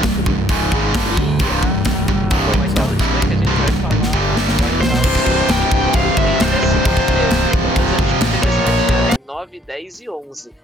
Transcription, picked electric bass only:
0.04 0.26 C1 medium
0.26 0.48 C1 loud
0.49 0.71 C#1 medium
0.72 0.94 G#1 medium
0.95 1.17 G1 medium
1.17 1.39 D2 medium
1.40 1.62 C1 medium
1.63 1.85 C1 medium
1.86 2.08 C1 medium
2.08 2.30 G1 medium
2.31 2.53 C1 medium
2.54 2.76 C1 medium
2.77 2.98 C1 medium
2.99 3.21 A#1 medium
3.22 3.44 C1 medium
3.45 3.67 C1 medium
3.68 3.90 C1 medium
3.91 4.13 G#1 medium
4.13 4.35 G1 medium
4.36 4.58 G1 medium
4.59 4.80 E1 medium
4.81 5.03 B1 medium
5.04 5.18 C1 loud
5.27 5.41 C1 medium
5.48 5.62 C1 loud
5.72 5.86 C1 medium
5.94 6.08 C1 medium
6.17 6.31 G1 loud
6.40 6.54 C1 loud
6.63 6.77 C1 medium
6.86 6.99 C1 loud
7.08 7.22 C1 medium
7.30 7.44 C1 medium
7.53 7.67 C1 loud
7.76 7.90 C1 medium
7.99 8.13 G1 medium
8.21 8.35 A1 loud
8.43 8.57 A#1 medium
8.66 8.80 A#1 medium
8.89 9.03 A#1 medium
9.12 9.16 A#1 medium

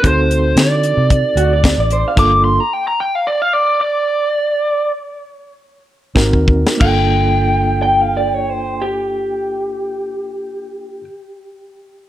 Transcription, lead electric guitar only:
0.07 0.55 C5 medium
0.60 3.26 D5 medium
2.19 2.44 D6 medium
2.44 2.60 C6 medium
2.60 2.73 A#5 medium
2.73 2.86 G5 medium
2.88 2.98 A#5 medium
3.00 3.15 G5 loud
3.15 3.26 F5 medium
3.27 3.42 D5 medium
3.42 3.53 F5 medium
3.53 3.79 D5 medium
3.81 4.91 D5 medium
6.81 11.04 G5 medium

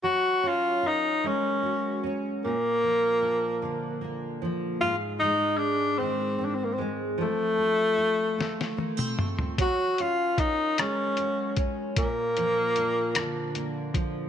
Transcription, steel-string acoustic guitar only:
0.03 2.43 F#3 medium
0.43 2.02 C#4 soft
0.83 4.33 A#4 soft
1.24 2.51 G#3 medium
1.63 2.51 F#4 soft
2.03 2.51 C#4 soft
2.44 4.80 A#2 medium
2.83 4.41 F3 soft
3.22 4.89 D4 medium
3.62 4.89 D3 medium
4.01 4.89 A#3 soft
4.42 4.89 F3 medium
4.81 7.19 G#2 medium
5.22 6.77 G#3 soft
6.00 7.17 D#3 medium
6.38 8.77 C4 soft
6.78 7.27 G#3 medium
7.18 9.58 F3 medium
7.58 8.37 A3 soft
7.97 9.66 F4 medium
8.38 9.16 A3 medium
8.77 8.97 A#3 soft
8.97 9.66 C4 soft
9.18 9.66 A3 soft
9.59 11.97 F#3 medium
10.00 11.56 C#4 soft
10.37 13.87 A#4 medium
10.78 12.05 G#3 medium
11.18 12.05 F#4 soft
11.57 12.05 C#4 medium
11.96 14.29 A#2 medium
12.37 13.93 F3 soft
12.77 14.29 D4 medium
13.17 14.29 D3 medium
13.56 14.29 A#3 soft
13.94 14.29 F3 medium

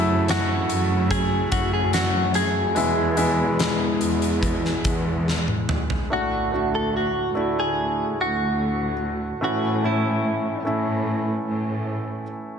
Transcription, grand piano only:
0.00 0.65 C#3 medium
0.00 2.79 F#3 medium
0.00 2.78 A3 medium
0.00 2.77 E4 medium
2.75 3.97 B2 medium
2.75 3.15 G#3 medium
2.75 3.15 B3 medium
2.75 3.16 E4 medium
3.16 4.76 G#3 medium
3.16 4.76 B3 medium
3.16 4.76 E4 medium
6.10 7.32 A2 soft
6.10 6.50 A3 medium
6.10 6.51 D4 soft
6.10 6.51 F#4 medium
6.52 7.31 A3 soft
6.52 7.32 D4 soft
6.52 7.32 F#4 medium
7.35 8.92 A3 medium
7.35 8.93 D4 soft
7.35 8.93 E4 medium
9.41 10.61 A2 medium
9.41 10.61 E3 soft
9.41 9.81 A3 medium
9.41 9.81 C#4 medium
9.41 9.82 E4 medium
9.83 10.61 A3 medium
9.83 10.62 C#4 soft
9.83 10.62 E4 medium
10.65 12.22 A3 medium
10.65 12.22 C#4 soft
10.65 12.23 E4 medium

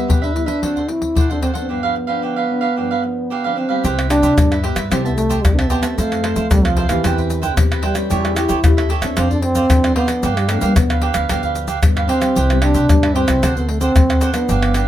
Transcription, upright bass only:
3.84 4.18 C2 medium
4.23 4.35 C3 medium
4.38 4.72 G2 medium
4.76 4.88 G2 medium
4.91 5.36 C2 medium
5.44 5.67 C2 medium
5.98 6.32 F2 loud
6.36 6.48 F3 medium
6.51 6.85 C2 medium
6.90 7.02 D#2 medium
7.05 7.50 E2 medium
7.57 7.80 E2 medium
8.11 8.45 E2 loud
8.50 8.61 E3 medium
8.65 8.98 E2 medium
9.02 9.14 E2 medium
9.18 9.63 F2 loud
9.71 9.93 F2 medium
10.24 10.58 G2 medium
10.62 10.74 G3 medium
10.77 11.11 D2 medium
11.15 11.27 D2 medium
11.30 11.75 D2 medium
11.84 12.06 G2 medium
12.37 12.71 C2 loud
12.75 12.87 C3 medium
12.90 13.24 G2 medium
13.28 13.40 C2 medium
13.43 13.88 D2 medium
13.96 14.19 D2 medium
14.50 14.83 G1 medium

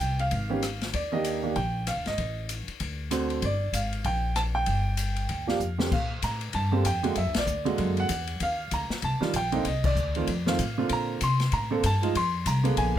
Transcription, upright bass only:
0.00 0.29 C2 medium
0.31 0.90 G#1 medium
0.94 1.53 D#2 medium
1.56 1.94 A#1 medium
1.97 2.07 D2 medium
2.07 2.17 G#1 medium
2.18 2.65 A1 medium
2.68 muted upright bass stroke soft
2.80 3.39 D2 medium
3.42 3.71 G1 medium
3.72 4.02 G#1 medium
4.05 4.64 A#1 medium
4.67 5.26 G1 medium
5.30 5.58 D2 medium
5.60 5.89 F2 medium
5.92 6.22 A#2 medium
6.23 6.53 A2 medium
6.54 6.84 G2 medium
6.85 7.15 F2 medium
7.16 7.26 F#2 medium
7.26 7.35 D2 medium
7.36 7.46 A#1 medium
7.46 7.77 D2 medium
7.78 8.08 F#2 medium
8.09 8.39 E2 medium
8.41 8.71 D#2 medium
8.72 8.89 D2 medium
8.90 muted upright bass stroke soft
9.03 9.20 C2 medium
9.20 muted upright bass stroke soft
9.34 9.64 A#1 medium
9.65 9.95 C2 medium
9.95 10.26 D2 medium
10.28 10.57 F2 medium
10.59 10.89 A2 medium
10.90 11.20 A#2 medium
11.21 11.51 C3 medium
11.52 11.82 A2 medium
11.84 12.13 G2 loud
12.15 12.44 F2 medium
12.46 12.76 C2 loud
12.77 12.98 A#1 medium

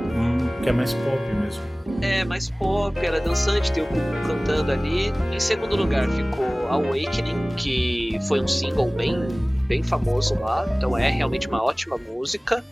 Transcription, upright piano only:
0.59 1.00 G3 soft
0.59 1.00 A#3 medium
0.59 1.01 C#4 soft
0.59 1.01 D#4 soft
0.59 1.01 F4 medium
1.86 2.28 G3 medium
1.86 2.29 A#3 medium
1.86 2.29 C4 medium
1.86 2.29 C#4 medium
1.86 2.29 F4 medium
2.61 2.81 F3 medium
2.61 2.81 G#3 medium
2.61 2.81 C4 soft
2.61 2.82 D#4 soft
2.61 2.82 G4 medium
3.90 4.10 F3 medium
3.90 4.10 G#3 soft
3.90 4.10 C4 soft
3.90 4.10 D4 medium
3.90 4.11 G4 medium
4.22 4.42 F#3 medium
4.22 4.42 A3 medium
4.22 4.42 C#4 medium
4.22 4.43 D#4 medium
4.22 4.42 G#4 medium
4.44 4.72 F3 medium
4.44 4.73 G#3 medium
4.44 4.73 C4 medium
4.44 4.73 D4 soft
4.44 4.73 G4 medium
5.74 6.15 E3 medium
5.74 6.15 A#3 medium
5.74 6.15 C4 medium
5.74 6.15 D#4 medium
5.74 6.16 G#4 medium
6.70 6.80 F3 medium
6.70 6.81 G#3 medium
6.70 6.81 C4 medium
6.70 6.81 D#4 medium
6.70 6.81 G4 medium
7.33 7.44 F3 medium
7.33 7.44 G#3 medium
7.33 7.45 C4 medium
7.33 7.45 D4 medium
7.33 7.45 G4 medium
8.13 8.32 D#5 medium
8.30 9.03 G3 soft
8.30 9.03 C4 soft
8.30 9.03 C#4 soft
8.30 9.03 F4 soft
8.30 8.43 C5 medium
8.46 8.64 C#5 medium
8.64 8.75 C5 medium
8.77 8.96 C#5 medium
8.92 8.94 A4 soft
8.92 9.07 A#4 medium
9.07 9.31 F#3 soft
9.07 9.31 A#3 soft
9.07 9.31 C4 soft
9.07 9.31 F4 medium
9.07 9.21 C5 medium
10.07 10.25 D#5 medium
10.21 10.23 B4 medium
10.27 10.37 C5 medium
10.37 10.56 C#5 medium
10.57 10.68 D5 medium
10.70 10.89 D#5 medium
10.88 11.50 G3 soft
10.88 11.50 C4 soft
10.88 11.51 C#4 soft
10.88 11.51 F4 medium
10.88 11.00 F5 medium
11.01 11.21 G5 medium
11.21 11.32 A#4 medium
11.32 11.52 C#5 medium
11.51 11.59 G3 soft
11.51 11.59 C4 soft
11.51 11.59 C#4 soft
11.51 11.59 F4 soft
11.51 11.59 F5 medium

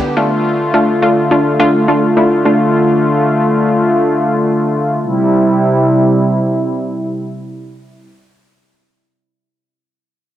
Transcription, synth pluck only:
0.00 0.11 B3 medium
0.00 0.11 D4 medium
0.00 0.11 G4 loud
0.17 0.62 A3 loud
0.17 0.62 D4 medium
0.17 0.62 F4 loud
0.74 0.96 A3 medium
0.74 0.97 D4 medium
0.74 0.97 F4 loud
1.02 1.25 A3 medium
1.02 1.25 D4 medium
1.02 1.25 F4 loud
1.31 1.54 A3 medium
1.31 1.54 D4 medium
1.31 1.54 F4 loud
1.60 1.82 A3 loud
1.60 1.82 D4 loud
1.60 1.82 F4 loud
1.88 2.11 A3 medium
1.88 2.11 D4 medium
1.88 2.11 F4 loud
2.17 2.39 A3 medium
2.17 2.39 D4 medium
2.17 2.39 E4 loud
2.45 2.68 A3 medium
2.45 2.68 D4 medium
2.45 2.68 F4 medium

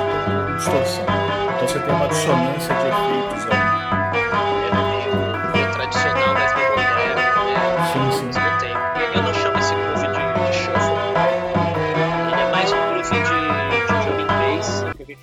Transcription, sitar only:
0.00 0.42 G3 medium
0.06 0.25 E4 soft
0.26 0.45 E4 soft
0.47 0.66 E4 soft
0.65 1.07 F3 medium
1.07 1.26 G3 medium
1.28 1.48 G3 medium
1.48 1.89 F3 medium
1.68 1.87 E4 soft
1.89 2.08 E3 medium
2.09 2.29 D#3 medium
2.29 2.69 E3 medium
2.69 2.91 F3 medium
2.91 3.29 G3 medium
3.33 3.50 E4 soft
3.50 4.13 B3 medium
3.72 3.91 E4 soft
4.13 4.34 A#3 medium
4.34 4.73 G3 medium
4.53 4.72 E4 soft
4.74 5.30 G3 medium
5.34 5.53 E4 soft
5.54 5.95 A#3 medium
5.95 6.15 B3 medium
6.15 6.35 C4 medium
6.35 6.55 B3 medium
6.56 6.76 C4 medium
6.77 6.96 B3 medium
6.97 7.16 A#3 medium
7.17 7.37 B3 medium
7.35 7.54 G3 medium
7.55 7.76 F3 medium
7.77 7.95 E3 medium
7.96 8.14 G3 medium
8.35 8.95 B3 medium
8.35 8.54 E4 soft
8.95 9.14 A#3 medium
8.95 9.14 E4 soft
9.15 9.54 G3 medium
9.15 9.34 E4 soft
9.35 9.54 E4 soft
9.55 10.11 G3 medium
9.76 9.94 E4 soft
9.96 10.14 E4 soft
10.16 10.34 E4 soft
10.35 10.75 F3 medium
10.55 10.73 E4 soft
10.76 10.94 G3 medium
10.95 11.15 G3 medium
11.15 11.54 F3 medium
11.54 11.73 E3 medium
11.74 11.94 D#3 medium
11.94 12.05 D#3 medium
12.05 12.33 E3 medium
12.14 12.32 E4 soft
12.33 12.51 F3 medium
12.53 12.89 G3 medium
12.74 12.91 E4 soft
12.92 13.10 E4 soft
13.12 13.27 A#3 medium
13.27 13.70 B3 medium
13.27 13.48 E4 soft
13.50 13.68 E4 soft
13.71 13.90 A#3 medium
13.89 14.28 G3 medium
14.09 14.27 E4 soft
14.29 14.83 G3 medium
14.86 14.93 E4 soft

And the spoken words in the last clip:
estão com distorção. Então você tem uma dissonância de efeitos ali. Uhum. Ela é meio, meio tradicional, mas meio moderna, né, ao, Sim, ao sim. mesmo tempo. Eu- não chamo esse groove de, de shuffle, tá? É, ele é mais um groove de, de drumming bass, é o que a gente